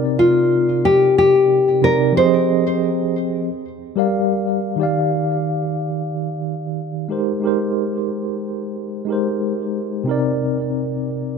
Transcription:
Already playing: tine electric piano C3 C4 D#4 A#4 D5
0.19 nylon-string guitar F4
0.85 nylon-string guitar G4
1.18 nylon-string guitar G4
1.81 tine electric piano C3 C4 D#4 A#4 D5, nylon-string guitar A#4
2.12 tine electric piano F3 C4 G4
2.17 tine electric piano G#4 D#5, nylon-string guitar C5
3.96 tine electric piano G3 G4 A#4 D5 F5
4.76 tine electric piano D#3 D#4 G4
4.81 tine electric piano D5 F5
7.09 tine electric piano G#3 D#4 G4 A#4 C5
7.40 tine electric piano G#3 D#4 G4
7.45 tine electric piano A#4 C5
9.05 tine electric piano G#3 D#4 G4
9.10 tine electric piano A#4 C5
10.04 tine electric piano C3 C4 D#4
10.09 tine electric piano A#4 D5

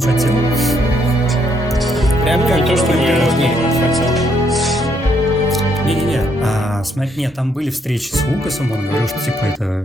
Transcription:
Already playing: double bass section B1, cello section B2, viola section G#3, french horn section E4, violin section B4 D5 F#5
0.51 french horn section D4
0.78 french horn section A3
1.02 french horn section B3
1.27 viola section F#3, french horn section G#3
2.02 double bass section E1, cello section E2, viola section E3, french horn section G#4, violin section B4 E5 G#5, taiko
2.53 french horn section F#4
2.78 viola section G#3, french horn section E4
3.02 viola section A3
3.27 viola section G#3
3.53 viola section C#4, french horn section E4
4.04 french horn section F#4
4.29 viola section B3, french horn section G#4
4.53 viola section G#3
4.79 viola section C#4
5.04 double bass section G1, cello section G2, viola section C4, french horn section A4, violin section A#4 D5 G5, taiko
5.81 viola section A#3, french horn section G4
6.07 viola section A3
6.21 taiko
6.33 viola section A#3
8.13 double bass section D2, cello section D3, timpani D3, french horn section A3 F#4, viola section A4, violin section D5 F#5, taiko
8.39 cello section D3, viola section A4
8.90 cello section D3, viola section A4
9.16 cello section D3, viola section A4
9.41 cello section D3, viola section A4

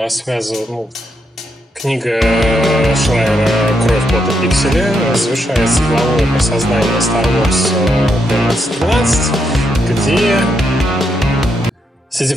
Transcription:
0.54 closed hi-hat
0.95 closed hi-hat
1.38 closed hi-hat
1.80 closed hi-hat
2.22 picked electric bass A#1, overdriven electric guitar A#2, kick, ride
2.42 picked electric bass D#2, overdriven electric guitar D#3, kick, ride
2.64 snare, ride
2.84 picked electric bass C#2, overdriven electric guitar C#3, kick, ride
3.05 picked electric bass A#1, overdriven electric guitar A#2, kick, ride
3.26 picked electric bass G#1, overdriven electric guitar G#2, ride
3.46 picked electric bass A#1, overdriven electric guitar A#2, snare, ride
3.57 snare
3.68 ride
3.89 picked electric bass C2, overdriven electric guitar C3, kick, ride
4.09 picked electric bass F#2, overdriven electric guitar F#3, kick, ride
4.30 snare, ride
4.51 picked electric bass C#2, overdriven electric guitar C#3, kick, ride
4.72 picked electric bass A#1, overdriven electric guitar A#2, kick, ride
4.93 picked electric bass A#1, overdriven electric guitar A#2, ride
5.14 snare, ride
5.35 ride
5.56 picked electric bass A#1, overdriven electric guitar A#2, kick, ride
5.77 picked electric bass D#2, overdriven electric guitar D#3, kick, ride
5.98 snare, ride
6.19 picked electric bass C#2, overdriven electric guitar C#3, kick, ride
6.39 picked electric bass A#1, overdriven electric guitar A#2, kick, ride
6.61 picked electric bass G#1, overdriven electric guitar G#2, ride
6.82 picked electric bass A#1, overdriven electric guitar A#2, snare, ride
6.93 snare
7.03 ride
7.24 picked electric bass C2, overdriven electric guitar C3, kick, ride
7.45 picked electric bass F#2, overdriven electric guitar F#3, kick, ride
7.65 snare, ride
7.87 picked electric bass C#2, overdriven electric guitar C#3, kick, ride
8.08 picked electric bass A#1, overdriven electric guitar A#2, kick, ride
8.29 picked electric bass A#1, overdriven electric guitar A#2, snare, ride
8.50 snare, ride
8.71 snare
8.82 floor tom
8.92 picked electric bass A#1, overdriven electric guitar A#2, kick, ride
9.13 picked electric bass D#2, overdriven electric guitar D#3, kick, ride
9.34 snare, ride
9.55 picked electric bass C#2, overdriven electric guitar C#3, kick, ride
9.75 picked electric bass A#1, overdriven electric guitar A#2, kick, ride
9.97 picked electric bass G#1, overdriven electric guitar G#2, ride
10.17 picked electric bass A#1, overdriven electric guitar A#2, snare, ride
10.38 ride
10.59 picked electric bass C2, overdriven electric guitar C3, kick, ride
10.80 picked electric bass F#2, overdriven electric guitar F#3, kick, ride
11.01 snare, ride
11.21 picked electric bass C#2, overdriven electric guitar C#3, kick, ride
11.43 picked electric bass A#1, overdriven electric guitar A#2, kick, ride
11.63 picked electric bass A#1, overdriven electric guitar A#2, ride

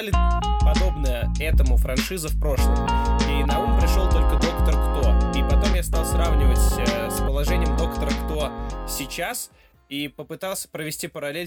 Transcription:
0.13 sub bass A#1, clean electric guitar F4, kick, closed hi-hat
0.31 closed hi-hat
0.42 clean electric guitar G#4, closed hi-hat
0.60 sub bass G#1, kick, closed hi-hat
0.75 snare, closed hi-hat
1.06 closed hi-hat
1.22 sub bass A#1, kick
1.35 sub bass G#1, closed hi-hat
1.53 kick
1.66 sub bass G#1, closed hi-hat
1.97 snare, closed hi-hat
2.28 sub bass G#1, closed hi-hat
2.57 sub bass A#1, tonewheel organ A#2 A#3 C#4 G#4, kick, closed hi-hat
2.76 closed hi-hat
2.87 tonewheel organ A#2 A#3 C#4 G#4, clean electric guitar A#4, closed hi-hat
3.05 sub bass A#1, closed hi-hat
3.19 snare, closed hi-hat
3.49 tonewheel organ A#2 A#3 C#4 G#4, clean electric guitar G#4, snare, closed hi-hat
3.67 sub bass G#1, kick
3.80 sub bass F1, tonewheel organ F3 C4 D#4 G#4, kick, closed hi-hat
4.11 sub bass F1, kick, closed hi-hat
4.40 tonewheel organ F3 C4 D#4 G#4, snare, closed hi-hat
4.59 kick
4.72 tonewheel organ F3 C4 D#4 G#4, closed hi-hat
5.01 sub bass A#1, tonewheel organ A#2 F3 C#4 G#4, kick, closed hi-hat
5.21 closed hi-hat
5.34 closed hi-hat
5.50 sub bass G#1, kick, closed hi-hat
5.64 snare, closed hi-hat
5.93 tonewheel organ A#2 F3 C#4 G#4, closed hi-hat
6.12 sub bass A#1, kick
6.24 sub bass G#1, tonewheel organ G#2 F#3 C4 G#4, closed hi-hat
6.43 kick
6.56 sub bass G#1, closed hi-hat
6.71 tonewheel organ G#2 F#3 C4 G#4
6.86 snare, closed hi-hat
7.17 sub bass G#1, closed hi-hat
7.47 sub bass A#1, tonewheel organ A#2 A#3 C#4 G#4, closed hi-hat
7.66 closed hi-hat
7.76 tonewheel organ A#2 A#3 C#4 G#4, closed hi-hat
7.95 sub bass A#1, closed hi-hat
8.09 snare, closed hi-hat
8.39 tonewheel organ A#2 A#3 C#4 G#4, closed hi-hat
8.58 sub bass G#1
8.70 sub bass F1, tonewheel organ F3 C4 D#4 G#4, closed hi-hat
9.01 sub bass F1, closed hi-hat
9.29 tonewheel organ F3 C4 D#4 G#4, snare, closed hi-hat
9.62 tonewheel organ F3 C4 D#4 G#4, closed hi-hat

